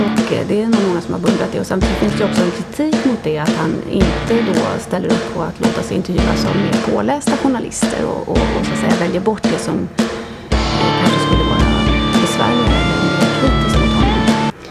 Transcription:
Already playing: overdriven electric guitar D2 A2 D3
0.17 snare, clap, open hi-hat
0.72 snare, open hi-hat
1.27 snare, clap, open hi-hat
1.81 overdriven electric guitar D2 A2 D3, kick, snare, open hi-hat
2.09 overdriven electric guitar D2 A2 D3, clap
2.36 snare, clap, open hi-hat
2.92 snare, open hi-hat
3.46 snare, clap, open hi-hat
4.00 overdriven electric guitar D2 A2 D3, kick, snare, open hi-hat
4.28 overdriven electric guitar D2 A2 D3, clap
4.55 snare, clap, open hi-hat
5.09 snare, open hi-hat
5.63 snare, clap, open hi-hat
6.18 overdriven electric guitar D2 A2 D3, kick, snare, open hi-hat
6.46 overdriven electric guitar D2 A2 D3, clap
6.72 snare, clap, open hi-hat
7.26 snare, open hi-hat
7.81 snare, clap, open hi-hat
8.35 overdriven electric guitar D2 A2 D3, kick, snare, open hi-hat
8.63 overdriven electric guitar D2 A2 D3, clap
8.90 snare, clap, open hi-hat
9.43 snare, open hi-hat
9.98 snare, clap, open hi-hat
10.51 overdriven electric guitar D2 A2 D3, kick, crash
10.81 lead electric guitar A4
11.05 snare, clap, open hi-hat
11.09 lead electric guitar C5
11.33 kick
11.59 lead electric guitar D5, kick, clap, open hi-hat
11.86 overdriven electric guitar D2 A2 D3, lead electric guitar D5, kick
12.13 overdriven electric guitar D2 A2 D3, snare, clap, open hi-hat
12.67 overdriven electric guitar D2 A2 D3, lead electric guitar F5, kick, open hi-hat
13.21 snare, clap, open hi-hat
13.38 lead electric guitar E5
13.47 kick
13.73 lead electric guitar D5, kick, clap, open hi-hat
14.00 overdriven electric guitar D2 A2 D3, lead electric guitar A4, kick
14.27 overdriven electric guitar D2, snare, clap, open hi-hat
14.31 overdriven electric guitar A2 D3

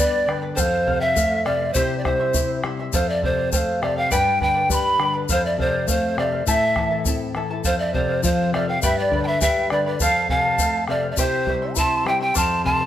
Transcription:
Already playing: nylon-string guitar G2, charango B4 G5, quena D5, pan flute D5
0.00 nylon-string guitar B3, charango D5 B5
0.27 nylon-string guitar D3, charango B4 D5 G5 B5, bombo rim
0.42 charango B4 D5 B5
0.55 nylon-string guitar F2, charango A4 C5 F5, pan flute C5, quena G5, bombo low, shaker
0.60 quena F5
0.86 nylon-string guitar C3, charango A4 C5 F5, bombo low
1.01 charango C5 F5, pan flute E5, quena F5 G5
1.16 nylon-string guitar A3, charango A4 C5 F5, bombo low, shaker
1.44 nylon-string guitar C3, charango A4 C5 F5, pan flute D5, quena E5, bombo rim
1.59 charango C5 F5
1.74 nylon-string guitar C3, charango E4 G4 C5 E5 C6, pan flute C5, quena C5, bombo low, shaker
1.98 quena D5, pan flute D5
2.04 nylon-string guitar G3, charango E4 C5 E5 C6, pan flute C5, quena C5, bombo rim, bombo low
2.20 charango E4 E5 C6
2.34 nylon-string guitar E4, charango E4 C5 E5 C6, bombo low, shaker
2.64 nylon-string guitar G3, charango E4 C5 E5 C6, bombo rim
2.79 charango E4 E5 C6
2.93 nylon-string guitar F2, charango A4 C5 F5, pan flute C5, quena F5, bombo low, shaker
3.08 pan flute D5, quena E5
3.22 nylon-string guitar C3, charango A4 C5 F5, pan flute C5, quena D5, bombo low
3.38 charango C5 F5
3.52 nylon-string guitar A3, charango A4 C5 F5, pan flute C5, quena G5, bombo low, shaker
3.57 quena F5
3.82 nylon-string guitar C3, charango A4 C5 F5, pan flute D5, quena E5, bombo rim
3.96 charango C5 F5, pan flute F5, quena G5
4.11 nylon-string guitar G2, charango G4 B4 D5 G5 B5, pan flute G5, quena G#5, bombo low, shaker
4.17 quena G5
4.40 nylon-string guitar D3, charango B4 D5 G5 B5, pan flute G5, quena G#5, bombo low
4.45 quena G5
4.54 charango B4 D5 B5
4.70 nylon-string guitar G3, charango B4 D5 G5 B5, pan flute B5, quena C6, bombo low, shaker
4.76 quena B5
4.99 nylon-string guitar D3, charango B4 D5 G5 B5, bombo rim
5.14 charango B4 D5 B5
5.29 nylon-string guitar F2, charango A4 C5 F5, pan flute C5, quena F5, bombo low, shaker
5.45 pan flute D5, quena E5
5.58 nylon-string guitar C3, charango A4 C5 F5, pan flute C5, quena D5, bombo low
5.73 charango C5 F5
5.87 nylon-string guitar A3, charango A4 C5 F5, pan flute C5, quena F5, bombo low, shaker
6.17 nylon-string guitar C3, charango A4 C5 F5, pan flute D5, quena E5 F5, bombo rim
6.32 charango C5 F5
6.47 nylon-string guitar A2, charango E4 A4 C5 E5 A5, quena E5, pan flute E5, bombo low, shaker
6.76 nylon-string guitar E3, charango E4 A4 E5 A5, bombo rim, bombo low
6.91 charango E4 A4 A5
7.05 nylon-string guitar C4, charango E4 A4 E5 A5, bombo low, shaker
7.35 nylon-string guitar E3, charango E4 A4 E5 A5, bombo rim
7.51 charango E4 A4 A5
7.64 nylon-string guitar F2, charango A4 C5 F5, pan flute C5, quena F5, bombo low, shaker
7.79 pan flute D5, quena E5
7.94 nylon-string guitar C3, charango A4 C5 F5, pan flute C5, quena D5, bombo low
8.09 charango C5 F5
8.23 nylon-string guitar F3, charango A4 C5 F5, pan flute C5, quena F5, bombo low, shaker
8.53 nylon-string guitar C3, charango A4 C5 F5, pan flute D5, quena E5, bombo rim
8.68 charango C5 F5, pan flute F5, quena G5
8.82 nylon-string guitar G2, charango G4 B4 D5 G5 B5, pan flute E5, quena G5, bombo low, shaker
8.97 quena D5, pan flute D5
9.11 nylon-string guitar D3, charango B4 D5 G5 B5, bombo low
9.23 quena E5 A5, pan flute G5, charango B5
9.28 charango B4 D5, pan flute E5
9.41 nylon-string guitar G3, charango B4 D5 G5 B5, pan flute E5, quena G5 G#5, bombo low, shaker
9.70 nylon-string guitar D3, charango B4 D5 G5 B5, quena D5, pan flute D5, bombo rim
9.86 charango B4 D5 B5, quena D5, pan flute D5
10.00 nylon-string guitar F2, charango A4 C5 F5, pan flute F5, quena A5, bombo low, shaker
10.29 nylon-string guitar C3, charango A4 C5 F5, pan flute F5, quena A5, bombo low
10.45 charango C5 F5
10.58 nylon-string guitar A3, charango A4 C5 F5, bombo low, shaker
10.88 nylon-string guitar C3, charango A4 C5 F5, pan flute D5, quena E5, bombo rim
11.03 charango C5 F5
11.10 pan flute D5, quena E5
11.17 nylon-string guitar C3, charango E4 G4 C5 E5 C6, quena C5, pan flute C5, bombo low, shaker
11.47 nylon-string guitar G3, charango E4 C5 E5 C6, bombo low
11.62 charango E4 E5 C6
11.76 nylon-string guitar E4, charango E4 C5 E5 C6, pan flute A5, quena C6, bombo low, shaker
12.05 nylon-string guitar G3, charango E4 C5 E5 C6, quena G5, pan flute G5, bombo rim
12.20 charango E4 E5 C6, quena G5, pan flute G5
12.35 nylon-string guitar F2, charango A4 C5 F5, pan flute A5, quena C6 D6, bombo low, shaker
12.65 nylon-string guitar C3, charango A4 C5 F5, pan flute A5, quena C6, bombo low
12.79 charango C5 F5

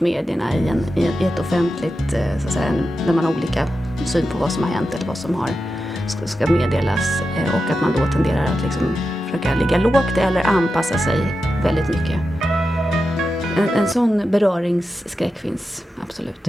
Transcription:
0.50 fingered electric bass F#1, steel-string acoustic guitar F#2
1.00 steel-string acoustic guitar F#3 A3 C#4 F#4
1.50 steel-string acoustic guitar F#3 A3 C#4 F#4
1.73 steel-string acoustic guitar C#4 F#4
1.99 fingered electric bass C#2, steel-string acoustic guitar C#3
2.47 steel-string acoustic guitar F#3 A3 C#4 F#4
2.98 steel-string acoustic guitar F#3 A3 C#4 F#4
3.22 steel-string acoustic guitar C#4 F#4
3.47 fingered electric bass B1, steel-string acoustic guitar B2
3.97 steel-string acoustic guitar F#3 B3 D#4 F#4
4.21 steel-string acoustic guitar D#4 F#4
4.46 steel-string acoustic guitar F#3 B3 D#4 F#4
4.97 steel-string acoustic guitar F#2
5.47 steel-string acoustic guitar A2
5.96 steel-string acoustic guitar G#2
6.46 fingered electric bass F#1, steel-string acoustic guitar F#2, pedal steel guitar A4
6.96 steel-string acoustic guitar F#3 A3 C#4 F#4, pedal steel guitar C#5
7.45 steel-string acoustic guitar F#3 A3 C#4 F#4, pedal steel guitar B4
7.72 steel-string acoustic guitar C#4 F#4
7.96 fingered electric bass C#2, steel-string acoustic guitar C#3, pedal steel guitar A4
8.46 steel-string acoustic guitar F#3 A3 C#4 F#4
8.70 steel-string acoustic guitar C#4 F#4
8.95 steel-string acoustic guitar F#3 A3 C#4 F#4
9.45 fingered electric bass B1, steel-string acoustic guitar B2, pedal steel guitar B4
9.94 steel-string acoustic guitar F#3 B3 D#4 F#4, pedal steel guitar C#5
10.19 steel-string acoustic guitar D#4 F#4
10.42 steel-string acoustic guitar F#3 B3 D#4 F#4, pedal steel guitar B4
10.93 fingered electric bass F#1, steel-string acoustic guitar F#2, pedal steel guitar A4
11.43 fingered electric bass C#2, steel-string acoustic guitar G#2
11.73 pedal steel guitar G#4
11.93 fingered electric bass D#2, steel-string acoustic guitar F#2
12.41 steel-string acoustic guitar E2, fingered electric bass E2, pedal steel guitar B4 E5
12.79 pedal steel guitar D#5
12.91 steel-string acoustic guitar E3 G#3 B3 E4, pedal steel guitar D#5
13.16 steel-string acoustic guitar B3 E4, pedal steel guitar C#5
13.40 steel-string acoustic guitar E3 G#3 B3 E4
13.44 pedal steel guitar B4
13.66 steel-string acoustic guitar B3 E4, pedal steel guitar E5

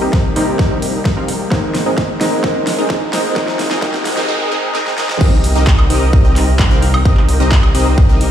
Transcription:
Already playing: grand piano C3 G3 A#3 C4 D#4, riser
0.02 detuned saw bass C2, supersaw synth C4 D#4 G4 A#4 D#5
0.13 kick, snare
0.35 detuned saw bass C2, grand piano C3 G3 A#3 C4 D#4, supersaw synth C4 D#4 G4 A#4 D#5, open hi-hat
0.59 kick, snare
0.71 detuned saw bass C2, supersaw synth C4 D#4 G4 A#4 D#5
0.82 open hi-hat
1.05 kick, snare
1.17 detuned saw bass C2, supersaw synth C4 D#4 G4 A#4 F5
1.28 open hi-hat
1.50 detuned saw bass G#1, grand piano G#2 G#3 A#3 C4 D#4, supersaw synth C4 D#4 G#4 A#4 D#5, kick, snare
1.75 snare, open hi-hat
1.86 detuned saw bass G#1, supersaw synth C4 D#4 G#4 A#4 D#5
1.98 kick, snare
2.20 detuned saw bass G#1, grand piano G#2 G#3 A#3 C4 D#4, supersaw synth C4 D#4 G#4 A#4 D#5, snare, open hi-hat
2.43 detuned saw bass G#1, grand piano G#2 G#3 A#3 C4 D#4, supersaw synth C4 D#4 G#4 A#4 D#5, kick, snare
2.67 snare, open hi-hat
2.78 detuned saw bass G#1, supersaw synth C4 D#4 G#4 A#4 D#5
2.90 kick, snare
3.12 detuned saw bass G#1, grand piano G#2 G#3 A#3 C4 D#4, supersaw synth C4 D#4 G#4 A#4 D#5, snare, open hi-hat
3.35 detuned saw bass G#1, grand piano G#2 G#3 A#3 C4 D#4, supersaw synth C4 D#4 G#4 A#4 D#5, kick, snare, noise sweep
3.48 snare
3.59 snare, open hi-hat
3.71 detuned saw bass G#1, supersaw synth C4 D#4 G#4 A#4 D#5, snare
3.81 detuned saw bass G#1, grand piano G#2 G#3 A#3 C4 D#4, supersaw synth C4 D#4 A#4 D#5, kick, snare
3.94 snare
4.05 snare, open hi-hat
4.17 detuned saw bass G#1, supersaw synth C4 D#4 G#4 A#4 D#5, snare
4.28 supersaw synth C4 D#4 G#4 A#4 D#5
4.52 supersaw synth C4 D#4 G#4 A#4 D#5
4.75 supersaw synth C4 D#4 G#4 A#4 D#5, snare
4.86 snare
4.98 supersaw synth C4 D#4 G#4 A#4 D#5, snare
5.09 snare
5.21 detuned saw bass C2, supersaw synth C4 D#4 G4 A#4 D#5, kick, crash
5.44 open hi-hat
5.55 detuned saw bass C2, supersaw synth C4 D#4 G4 A#4 D#5
5.67 kick, clap
5.79 high woodblock
5.90 detuned saw bass C2, supersaw synth C4 D#4 G4 A#4 D#5, open hi-hat
6.13 kick
6.25 detuned saw bass C2, supersaw synth C4 D#4 G4 A#4 D#5
6.36 clap, open hi-hat
6.59 kick, clap
6.71 detuned saw bass C2, supersaw synth C4 D#4 G4 A#4 F5
6.82 open hi-hat
6.94 high woodblock
7.05 detuned saw bass C2, supersaw synth C4 D#4 G4 A#4 D#5, kick
7.17 clap
7.29 open hi-hat
7.40 detuned saw bass C2, supersaw synth C4 D#4 G4 A#4 D#5
7.52 kick, clap
7.63 high woodblock
7.75 detuned saw bass C2, supersaw synth C4 D#4 G4 A#4 D#5, open hi-hat
7.98 kick
8.09 detuned saw bass C2, supersaw synth C4 D#4 G4 A#4 D#5
8.21 open hi-hat

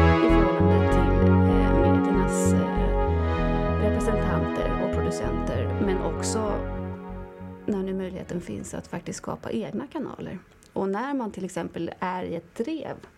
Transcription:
Already playing: analog synth pad E3 E4 G#4 C#5
0.00 detuned saw bass E2
0.29 detuned saw bass E1
0.60 detuned saw bass F#2, analog synth pad F#3 C#4 G#4 A#4
0.91 detuned saw bass F#1
1.07 detuned saw bass F#1
1.22 detuned saw bass F#2
1.53 detuned saw bass F#1
1.68 detuned saw bass F#1
1.84 detuned saw bass F#2
2.14 detuned saw bass F#1
2.45 detuned saw bass F#2
2.76 detuned saw bass F#1
3.07 detuned saw bass E2, analog synth pad E3 B3 D#5
3.38 detuned saw bass E1
3.54 detuned saw bass E1
3.69 detuned saw bass E2
4.00 detuned saw bass E1
4.16 detuned saw bass E1
4.31 detuned saw bass E2
4.62 detuned saw bass E1
4.93 detuned saw bass E2
5.24 detuned saw bass E1
5.54 detuned saw bass F#2, analog synth pad F#3 C#4 A#4
5.86 detuned saw bass F#1
6.01 detuned saw bass F#1
6.16 detuned saw bass F#2
6.47 detuned saw bass F#1
6.63 detuned saw bass F#1
6.78 detuned saw bass F#2
7.09 detuned saw bass F#1
7.40 detuned saw bass F#2
7.71 detuned saw bass F#1
8.02 detuned saw bass D#2, analog synth pad D#3 D#4 F#4 C#5
8.33 detuned saw bass D#1
8.49 detuned saw bass D#1
8.64 detuned saw bass D#2
8.95 detuned saw bass D#1
9.10 detuned saw bass D#1
9.26 detuned saw bass D#2
9.57 detuned saw bass D#1
9.88 detuned saw bass D#2
10.19 detuned saw bass D#1

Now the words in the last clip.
i förhållande till eh, mediernas eh, representanter och producenter, men också när nu möjligheten finns att faktiskt skapa egna kanaler. Och när man till exempel är i ett drev